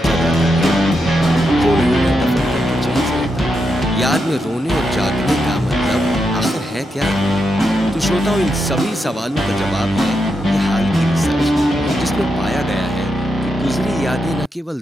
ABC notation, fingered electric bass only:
X:1
M:4/4
L:1/16
Q:1/4=103
K:Bm
V:1 name="Fingered electric bass" clef=bass
E,,,4 G,,,2 E,,, E,,,3 D,,,2 B,,, =C,,2 B,,, | B,,,,4 D,,,2 B,,,, B,,,,3 A,,,2 z4 | B,,,,4 D,,,2 B,,,, B,,,,3 A,,,2 z4 | G,,,4 A,,,2 G,,, G,,,3 E,,,2 z4 |
G,,,4 A,,,2 G,,, G,,,3 E,,,2 D,, D,,2 D,, | B,,,,16 |]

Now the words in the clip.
जगाता क्यों है? क्यों नहीं उन्हें दफन करके चैन से रहता? याद में रोने और जागने का मतलब आखिर है क्या? तो श्रोताओं, इन सभी सवालों का जवाब है यह हाल की रिसर्च, जिसमें पाया गया है कि गुजरी यादें न केवल